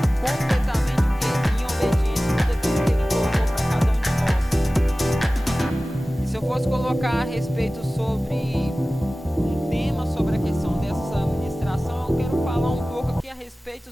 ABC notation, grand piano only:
X:1
M:4/4
L:1/16
Q:"Swing 16ths" 1/4=127
K:C
V:1 name="Grand piano"
[E,DB]6 [E,CDB] z [E,CDB] z [E,CDB] z4 [_E,F,DG]- | [_E,F,DG]6 [F,D_EG]2 [F,DEG]2 [F,DEG] z [=E,B,DG]4- | [E,B,DG]6 [E,B,DG] z [E,B,DG] z [E,B,DG] z4 [E,CDB]- | [E,CDB]2 z4 [E,CDB]2 [E,CDB]2 [E,CDB] z [E,DB]4- |
[E,DB]6 [E,CDB] z [E,CDB] z [E,CDB] z4 [_E,G,DF]- | [_E,G,DF]6 [E,G,DF]2 [E,G,DF]2 [E,G,DF] z [D,G,B,=E]4- | [D,G,B,E]6 [D,G,B,E] z [D,G,B,E] z [D,G,B,E] z4 [E,DB] |]